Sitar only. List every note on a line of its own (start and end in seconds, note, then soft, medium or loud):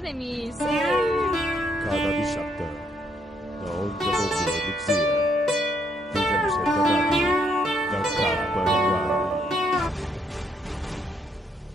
0.60 0.72 D4 medium
0.70 1.33 F#4 medium
1.33 1.91 E4 medium
1.91 3.54 D4 medium
4.00 4.14 F#4 medium
4.13 4.29 A4 medium
4.31 4.46 A4 medium
4.47 4.88 B4 medium
4.88 5.47 D5 medium
5.48 6.17 B4 medium
6.15 6.49 A4 medium
6.49 6.67 F#4 medium
6.66 8.42 D4 medium
6.85 7.11 E4 medium
7.11 7.31 F4 medium
7.31 7.65 F#4 medium
7.65 8.06 A4 medium
8.04 8.18 B4 medium
8.17 8.35 A#4 medium
8.35 8.66 A4 medium
8.66 9.26 F#4 medium
9.51 9.73 F#4 medium
9.72 9.90 E4 medium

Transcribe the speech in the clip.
de mí. ¡Sí! Cada dissabte, de 11 a 12 del migdia, posem set de ràdio, de cap per avall.